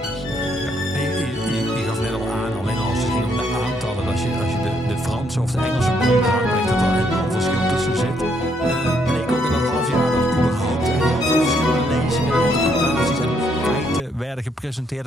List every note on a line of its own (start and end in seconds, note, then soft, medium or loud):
0.03 0.61 F#1 medium
0.03 0.61 F#2 medium
0.03 0.11 F#6 medium
0.25 0.89 C#4 soft
0.25 0.89 F#4 soft
0.25 0.89 A4 soft
0.25 0.89 C#5 soft
0.25 0.46 A6 medium
0.47 0.69 G#6 medium
0.68 1.26 F#1 medium
0.68 1.26 F#2 medium
0.68 1.11 A6 medium
0.90 1.33 C#4 soft
0.90 1.33 F#4 soft
0.90 1.31 A4 soft
0.90 1.31 C#5 soft
1.12 1.20 G#6 medium
1.32 1.91 A1 medium
1.32 1.91 A2 medium
1.32 1.54 C#4 soft
1.32 1.55 F#4 soft
1.32 1.53 A4 soft
1.32 1.52 C#5 soft
1.32 1.66 F#6 medium
1.53 2.19 C#4 soft
1.53 2.20 F#4 soft
1.53 2.18 A4 soft
1.53 2.19 C#5 soft
1.68 1.78 D#6 medium
1.78 1.99 E6 medium
1.98 2.57 A1 medium
1.98 2.57 A2 medium
1.98 2.09 F#6 medium
2.20 2.64 C#4 soft
2.20 2.64 F#4 soft
2.20 2.63 A4 soft
2.20 2.63 C#5 soft
2.65 3.95 B1 medium
2.65 3.95 B2 medium
2.65 3.27 B2 medium
2.65 3.27 B3 soft
2.65 3.27 E4 soft
2.65 3.27 G#4 medium
2.65 3.27 E5 medium
2.65 2.86 B5 medium
2.87 3.09 A5 medium
3.08 3.16 B5 medium
3.30 3.98 B3 medium
3.30 3.99 F#4 medium
3.30 3.99 A4 medium
3.30 3.99 D#5 medium
3.30 3.63 C#6 medium
3.65 3.70 B5 medium
3.77 3.99 F#5 medium
3.98 5.12 E1 medium
3.98 4.63 E2 medium
3.98 5.12 E2 medium
3.98 5.13 B3 soft
3.98 5.13 E4 soft
3.98 5.12 G#4 medium
3.98 5.12 E5 medium
3.98 5.10 G#5 medium
5.35 5.97 B2 medium
5.57 5.65 D#2 medium
5.57 5.65 D#3 medium
5.57 5.78 D#3 medium
5.57 5.77 D#4 medium
5.57 5.78 D#4 medium
5.57 5.67 D#5 medium
5.57 5.78 D#5 medium
5.78 5.87 F#1 medium
5.78 5.87 F#2 medium
5.78 6.00 F#3 medium
5.78 6.01 F#3 medium
5.78 6.01 F#4 medium
5.78 6.00 F#4 medium
5.78 6.01 F#4 medium
5.78 6.02 F#5 medium
5.78 5.88 F#5 medium
6.01 6.22 B1 medium
6.01 6.23 B2 medium
6.01 6.23 B3 medium
6.01 6.23 B4 medium
6.01 6.11 B4 medium
6.01 6.23 B4 medium
6.01 6.25 B5 medium
6.01 6.09 B5 medium
6.22 6.31 A#1 medium
6.22 6.31 A#2 medium
6.22 6.32 A#3 medium
6.22 6.45 A#3 medium
6.22 6.44 A#4 medium
6.22 6.31 A#5 medium
6.22 6.44 A#5 medium
6.44 6.52 G#1 medium
6.44 6.53 G#2 medium
6.44 6.54 G#3 medium
6.44 6.67 G#3 medium
6.44 6.66 G#4 medium
6.44 6.67 G#4 medium
6.44 6.66 G#5 medium
6.44 6.55 G#5 medium
6.65 7.09 F#1 medium
6.65 7.10 F#2 medium
6.65 7.10 F#3 medium
6.65 7.09 F#3 medium
6.65 7.10 F#4 medium
6.65 7.10 F#5 medium
7.10 7.32 E1 medium
7.10 7.32 E2 medium
7.10 7.32 E3 medium
7.10 7.33 E3 medium
7.10 7.18 E4 medium
7.10 7.33 E4 medium
7.10 7.32 E4 medium
7.10 7.18 E5 medium
7.10 7.21 E5 medium
7.31 7.96 F#1 medium
7.31 7.96 F#2 medium
7.31 7.96 F#3 medium
7.31 7.98 F#3 medium
7.31 7.96 F#4 medium
7.31 7.98 F#4 medium
7.31 7.97 F#4 medium
7.31 7.96 F#5 medium
7.97 8.06 E1 medium
7.97 8.05 E2 medium
7.97 8.06 E3 medium
7.97 8.05 B3 medium
7.97 8.05 E4 medium
7.97 9.24 E4 medium
7.97 9.24 B4 soft
8.18 8.28 E1 medium
8.18 8.27 E2 medium
8.18 8.27 E3 soft
8.18 8.29 G#3 medium
8.18 8.26 B3 soft
8.18 8.27 B3 soft
8.18 8.27 E4 soft
8.18 8.26 G#4 medium
8.18 8.40 G#5 medium
8.39 8.48 E1 medium
8.39 8.50 E2 medium
8.39 8.49 E3 soft
8.39 8.47 B3 medium
8.39 8.49 B3 medium
8.39 8.63 B3 medium
8.39 8.47 E4 medium
8.39 8.62 B4 medium
8.39 8.63 B5 medium
8.61 8.70 E1 medium
8.61 8.71 E2 medium
8.61 8.72 E3 medium
8.61 8.69 B3 medium
8.61 8.72 B3 medium
8.61 8.70 E4 medium
8.61 8.74 E4 medium
8.61 8.67 E5 medium
8.61 8.84 E6 medium
8.84 8.92 E1 medium
8.84 8.92 E2 medium
8.84 8.93 E3 medium
8.84 8.92 B3 soft
8.84 8.93 B3 soft
8.84 8.95 D#4 medium
8.84 8.92 E4 soft
8.84 9.05 D#5 medium
8.84 8.94 D#6 medium
9.05 9.14 E1 medium
9.05 9.14 E2 medium
9.05 9.16 E3 soft
9.05 9.14 B3 medium
9.05 9.16 B3 medium
9.05 9.28 C#4 medium
9.05 9.14 E4 soft
9.05 9.27 C#5 medium
9.05 9.15 C#6 medium
9.26 9.35 D#2 medium
9.26 9.36 D#2 medium
9.26 9.36 A3 medium
9.26 9.35 B3 medium
9.26 9.36 B3 medium
9.26 9.71 B3 medium
9.26 9.35 F#4 medium
9.26 9.96 F#4 medium
9.26 9.95 A4 medium
9.26 9.70 B4 medium
9.26 9.71 B5 medium
9.49 9.57 D#2 medium
9.49 9.58 D#2 medium
9.49 9.58 A3 soft
9.49 9.57 B3 medium
9.49 9.58 B3 medium
9.49 9.58 F#4 medium
9.71 9.80 D#2 medium
9.71 9.80 A3 medium
9.71 9.82 A3 medium
9.71 9.79 B3 medium
9.71 9.80 B3 soft
9.71 9.79 F#4 medium
9.71 9.93 A4 medium
9.71 9.92 A5 medium
9.92 10.02 E1 medium
9.92 10.01 E2 medium
9.92 10.01 G#3 medium
9.92 10.00 B3 medium
9.92 10.01 B3 medium
9.92 10.57 B3 medium
9.92 10.00 E4 medium
9.92 10.59 E4 medium
9.92 10.58 G#4 medium
9.92 10.56 B4 medium
9.92 10.58 B5 medium
10.15 10.23 E1 medium
10.15 10.23 E2 medium
10.15 10.24 G#3 medium
10.15 10.23 B3 medium
10.15 10.24 B3 medium
10.15 10.24 E4 soft
10.36 10.45 E1 medium
10.36 10.45 E2 medium
10.36 10.45 G#3 medium
10.36 10.45 B3 medium
10.36 10.44 E4 medium
10.58 11.17 E1 medium
10.58 11.17 E2 medium
10.58 10.68 E3 medium
10.58 10.69 A#3 medium
10.58 10.67 E4 medium
10.58 10.68 F#4 medium
10.68 10.79 F#3 soft
10.68 10.79 C#4 soft
10.68 10.80 C#4 soft
10.68 10.79 E4 soft
10.79 10.90 E3 soft
10.79 10.90 F#3 medium
10.79 10.90 A#3 medium
10.79 10.90 E4 soft
10.79 10.99 F#4 medium
10.79 10.90 F#4 medium
10.79 10.99 F#5 medium
10.91 11.01 F#3 soft
10.91 11.01 C#4 soft
10.91 11.01 C#4 medium
10.91 11.00 E4 medium
11.00 11.11 E3 medium
11.00 11.21 A#3 medium
11.00 11.11 A#3 medium
11.00 11.11 E4 medium
11.00 11.08 F#4 medium
11.00 11.10 F#4 medium
11.00 11.06 A#4 medium
11.00 11.08 A#4 medium
11.00 11.08 A#5 medium
11.11 11.22 F#3 medium
11.11 11.22 C#4 medium
11.11 11.22 E4 medium
11.21 11.86 D#2 medium
11.21 11.32 D#3 medium
11.21 11.32 B3 medium
11.21 11.31 D#4 medium
11.21 11.43 D#4 medium
11.21 11.32 F#4 medium
11.21 11.42 D#5 medium
11.21 11.42 D#6 loud
11.33 11.43 F#3 medium
11.33 11.43 B3 medium
11.33 11.43 D#4 medium
11.33 11.43 D#4 soft
11.43 11.54 D#3 medium
11.43 11.54 B3 medium
11.43 11.53 C#4 medium
11.43 11.53 D#4 soft
11.43 11.55 F#4 soft
11.43 11.64 C#5 medium
11.43 11.64 C#6 loud
11.54 11.65 F#3 medium
11.54 11.64 B3 soft
11.54 11.63 D#4 medium
11.54 11.65 D#4 medium
11.64 11.75 D#3 medium
11.64 11.74 B3 medium
11.64 11.75 B3 medium
11.64 11.74 D#4 medium
11.64 11.74 F#4 medium
11.64 11.72 F#4 medium
11.64 11.72 B4 medium
11.64 11.86 B4 medium
11.64 11.86 B5 medium
11.75 11.87 F#3 medium
11.75 11.86 B3 medium
11.75 11.86 D#4 medium
11.75 11.87 D#4 medium
11.86 13.15 E1 medium
11.86 13.15 E2 medium
11.86 11.97 E3 medium
11.86 11.97 B3 medium
11.86 11.96 E4 medium
11.98 12.09 G#3 medium
11.98 12.09 B3 soft
11.98 12.08 G#4 medium
12.08 12.19 E3 medium
12.08 12.29 A#3 medium
12.08 12.19 B3 medium
12.08 12.19 E4 medium
12.08 12.16 A#4 medium
12.08 12.29 A#5 medium
12.20 12.31 G#3 soft
12.20 12.30 B3 medium
12.20 12.30 G#4 medium
12.30 12.41 E3 medium
12.30 12.41 B3 medium
12.30 12.52 B3 medium
12.30 12.41 E4 medium
12.30 12.38 G#4 medium
12.30 12.38 B4 medium
12.30 12.52 B4 medium
12.30 12.52 B5 medium
12.41 12.52 G#3 medium
12.41 12.52 B3 soft
12.41 12.52 G#4 medium
12.51 12.63 E3 medium
12.51 12.63 A#3 medium
12.51 12.73 E4 medium
12.51 12.62 E4 medium
12.51 12.62 F#4 medium
12.51 12.59 E5 medium
12.51 12.74 E6 loud
12.63 12.74 F#3 medium
12.63 12.74 C#4 soft
12.63 12.75 C#4 soft
12.63 12.72 E4 soft
12.73 12.85 E3 medium
12.73 12.85 A#3 medium
12.73 12.95 D#4 medium
12.73 12.83 E4 soft
12.73 12.85 F#4 soft
12.73 12.79 D#5 medium
12.73 12.95 D#6 medium
12.84 12.96 F#3 medium
12.84 12.95 C#4 soft
12.84 12.96 C#4 soft
12.84 12.94 E4 soft
12.94 13.06 E3 medium
12.94 13.06 A#3 soft
12.94 13.18 C#4 medium
12.94 13.05 E4 medium
12.94 13.05 F#4 medium
12.94 13.03 F#4 medium
12.94 13.03 A#4 medium
12.94 13.16 C#5 medium
12.94 13.18 C#6 medium
13.06 13.18 F#3 medium
13.06 13.17 C#4 soft
13.06 13.18 C#4 soft
13.06 13.17 E4 soft
13.18 13.81 D#2 medium
13.18 13.81 F#3 medium
13.18 13.81 B3 medium
13.18 13.81 D#4 medium
13.18 13.81 F#4 medium
13.39 13.51 F#3 medium
13.39 13.60 F#4 medium
13.39 13.61 F#5 medium
13.61 13.72 G#3 medium
13.61 13.70 F#4 medium
13.61 13.84 G#4 medium
13.61 13.70 B4 medium
13.61 13.84 G#5 medium
13.84 14.00 F#1 medium
13.84 14.00 F#2 medium
13.84 14.00 F#3 medium
13.84 14.00 A#3 medium
13.84 14.00 C#4 medium
13.84 14.00 E4 medium
13.84 14.00 F#4 medium
13.84 14.00 C#5 medium
13.84 14.00 C#6 medium